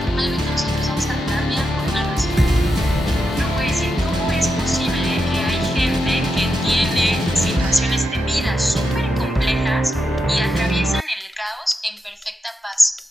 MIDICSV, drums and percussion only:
0, 0, Header, 1, 2, 480
1, 0, Start_track
1, 0, Tempo, 598205
1, 304, Time_signature, 3, 2, 24, 8
1, 8830, End_track
2, 0, Start_track
2, 0, Title_t, "Drums"
2, 58, Note_on_c, 9, 36, 98
2, 138, Note_off_c, 9, 36, 0
2, 297, Note_on_c, 9, 38, 68
2, 297, Note_on_c, 9, 49, 83
2, 378, Note_off_c, 9, 38, 0
2, 378, Note_off_c, 9, 49, 0
2, 536, Note_on_c, 9, 38, 75
2, 616, Note_off_c, 9, 38, 0
2, 777, Note_on_c, 9, 38, 82
2, 777, Note_on_c, 9, 42, 77
2, 858, Note_off_c, 9, 38, 0
2, 858, Note_off_c, 9, 42, 0
2, 1014, Note_on_c, 9, 38, 74
2, 1094, Note_off_c, 9, 38, 0
2, 1258, Note_on_c, 9, 38, 78
2, 1258, Note_on_c, 9, 42, 73
2, 1338, Note_off_c, 9, 38, 0
2, 1338, Note_off_c, 9, 42, 0
2, 1497, Note_on_c, 9, 38, 88
2, 1577, Note_off_c, 9, 38, 0
2, 1738, Note_on_c, 9, 38, 71
2, 1738, Note_on_c, 9, 42, 61
2, 1741, Note_on_c, 9, 36, 95
2, 1818, Note_off_c, 9, 38, 0
2, 1818, Note_off_c, 9, 42, 0
2, 1821, Note_off_c, 9, 36, 0
2, 1975, Note_on_c, 9, 38, 79
2, 2056, Note_off_c, 9, 38, 0
2, 2213, Note_on_c, 9, 38, 91
2, 2213, Note_on_c, 9, 42, 66
2, 2293, Note_off_c, 9, 38, 0
2, 2293, Note_off_c, 9, 42, 0
2, 2459, Note_on_c, 9, 38, 93
2, 2540, Note_off_c, 9, 38, 0
2, 2704, Note_on_c, 9, 38, 88
2, 2704, Note_on_c, 9, 42, 66
2, 2784, Note_off_c, 9, 38, 0
2, 2784, Note_off_c, 9, 42, 0
2, 2943, Note_on_c, 9, 38, 89
2, 3023, Note_off_c, 9, 38, 0
2, 3184, Note_on_c, 9, 38, 90
2, 3188, Note_on_c, 9, 36, 99
2, 3264, Note_off_c, 9, 38, 0
2, 3268, Note_off_c, 9, 36, 0
2, 3306, Note_on_c, 9, 38, 99
2, 3387, Note_off_c, 9, 38, 0
2, 3428, Note_on_c, 9, 38, 98
2, 3509, Note_off_c, 9, 38, 0
2, 3550, Note_on_c, 9, 38, 104
2, 3630, Note_off_c, 9, 38, 0
2, 3672, Note_on_c, 9, 38, 96
2, 3752, Note_off_c, 9, 38, 0
2, 3789, Note_on_c, 9, 38, 93
2, 3869, Note_off_c, 9, 38, 0
2, 3909, Note_on_c, 9, 38, 99
2, 3989, Note_off_c, 9, 38, 0
2, 4030, Note_on_c, 9, 38, 90
2, 4111, Note_off_c, 9, 38, 0
2, 4149, Note_on_c, 9, 38, 97
2, 4229, Note_off_c, 9, 38, 0
2, 4274, Note_on_c, 9, 38, 92
2, 4354, Note_off_c, 9, 38, 0
2, 4393, Note_on_c, 9, 38, 97
2, 4473, Note_off_c, 9, 38, 0
2, 4510, Note_on_c, 9, 38, 115
2, 4591, Note_off_c, 9, 38, 0
2, 4631, Note_on_c, 9, 38, 87
2, 4632, Note_on_c, 9, 36, 106
2, 4711, Note_off_c, 9, 38, 0
2, 4712, Note_off_c, 9, 36, 0
2, 4753, Note_on_c, 9, 38, 111
2, 4833, Note_off_c, 9, 38, 0
2, 4872, Note_on_c, 9, 38, 105
2, 4952, Note_off_c, 9, 38, 0
2, 4996, Note_on_c, 9, 38, 110
2, 5076, Note_off_c, 9, 38, 0
2, 5112, Note_on_c, 9, 38, 113
2, 5192, Note_off_c, 9, 38, 0
2, 5234, Note_on_c, 9, 38, 100
2, 5314, Note_off_c, 9, 38, 0
2, 5355, Note_on_c, 9, 38, 110
2, 5435, Note_off_c, 9, 38, 0
2, 5476, Note_on_c, 9, 38, 104
2, 5530, Note_off_c, 9, 38, 0
2, 5530, Note_on_c, 9, 38, 104
2, 5586, Note_off_c, 9, 38, 0
2, 5586, Note_on_c, 9, 38, 99
2, 5649, Note_off_c, 9, 38, 0
2, 5649, Note_on_c, 9, 38, 101
2, 5709, Note_off_c, 9, 38, 0
2, 5709, Note_on_c, 9, 38, 112
2, 5766, Note_off_c, 9, 38, 0
2, 5766, Note_on_c, 9, 38, 112
2, 5829, Note_off_c, 9, 38, 0
2, 5829, Note_on_c, 9, 38, 106
2, 5887, Note_off_c, 9, 38, 0
2, 5887, Note_on_c, 9, 38, 112
2, 5946, Note_off_c, 9, 38, 0
2, 5946, Note_on_c, 9, 38, 120
2, 6003, Note_off_c, 9, 38, 0
2, 6003, Note_on_c, 9, 38, 124
2, 6063, Note_on_c, 9, 49, 117
2, 6068, Note_on_c, 9, 36, 102
2, 6083, Note_off_c, 9, 38, 0
2, 6143, Note_off_c, 9, 49, 0
2, 6148, Note_off_c, 9, 36, 0
2, 6548, Note_on_c, 9, 51, 83
2, 6628, Note_off_c, 9, 51, 0
2, 7020, Note_on_c, 9, 38, 90
2, 7020, Note_on_c, 9, 51, 79
2, 7100, Note_off_c, 9, 38, 0
2, 7100, Note_off_c, 9, 51, 0
2, 7503, Note_on_c, 9, 51, 75
2, 7506, Note_on_c, 9, 36, 106
2, 7583, Note_off_c, 9, 51, 0
2, 7586, Note_off_c, 9, 36, 0
2, 7981, Note_on_c, 9, 51, 89
2, 8062, Note_off_c, 9, 51, 0
2, 8464, Note_on_c, 9, 38, 78
2, 8464, Note_on_c, 9, 51, 85
2, 8544, Note_off_c, 9, 38, 0
2, 8544, Note_off_c, 9, 51, 0
2, 8701, Note_on_c, 9, 51, 87
2, 8781, Note_off_c, 9, 51, 0
2, 8830, End_track
0, 0, End_of_file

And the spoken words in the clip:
Normalmente nosotros vamos a terapia por una razón puede decir, ¿cómo es posible que hay gente que tiene situaciones de vida súper complejas y atraviesan el caos en perfecta paz?